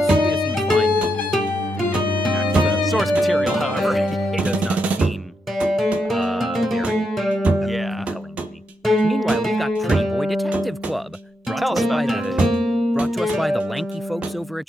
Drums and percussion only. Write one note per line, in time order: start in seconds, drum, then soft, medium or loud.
0.09 riq medium
0.09 frame drum medium
0.24 riq soft
0.71 riq soft
0.71 frame drum medium
1.01 riq soft
1.01 frame drum medium
1.32 riq soft
1.47 riq soft
1.94 riq medium
1.94 frame drum medium
2.54 riq medium
2.54 frame drum loud
2.70 riq soft
3.15 riq medium
3.15 frame drum medium
3.47 riq medium
3.47 frame drum medium
3.77 riq soft
4.08 riq soft
4.38 riq medium
4.38 frame drum medium
4.45 riq medium
4.53 riq medium
4.62 riq medium
4.70 riq medium
4.77 riq medium
4.84 riq medium
4.90 riq medium
4.99 riq medium
4.99 frame drum medium
5.60 riq soft
5.60 frame drum medium
5.92 riq soft
5.92 frame drum medium
6.22 riq soft
6.54 riq soft
6.84 riq medium
6.84 frame drum medium
7.31 riq soft
7.45 riq medium
7.45 frame drum medium
8.07 riq soft
8.07 frame drum medium
8.37 riq medium
8.37 frame drum medium
8.68 riq soft
8.98 riq soft
9.29 riq medium
9.29 frame drum medium
9.75 riq soft
9.89 riq medium
9.89 frame drum medium
10.52 riq soft
10.52 frame drum medium
10.84 riq medium
10.84 frame drum medium
11.14 riq soft
11.45 riq soft
11.76 riq medium
11.76 frame drum medium
12.23 riq soft
12.38 riq medium
12.38 frame drum medium
12.54 riq soft
12.99 riq medium
12.99 frame drum medium
13.29 riq medium
13.29 frame drum medium
13.60 riq soft
13.77 riq soft
13.91 riq soft
14.22 riq medium
14.22 frame drum medium